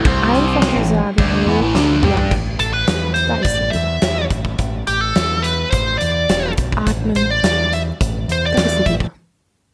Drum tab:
CC |x---x---x-------|x---------------|----------------|----------------|
HH |----------------|--x-x-x-x-x-x-x-|x-x-x-x-x-x-x-x-|x-x-x-x-x-x-x-x-|
SD |--o-o-------o---|----o-------o---|----o-------o---|----o-------o---|
T2 |--------------o-|----------------|----------------|----------------|
FT |---------------o|----------------|----------------|----------------|
BD |o-------o-------|o-------o-----oo|o-------o-----oo|o-------o-----oo|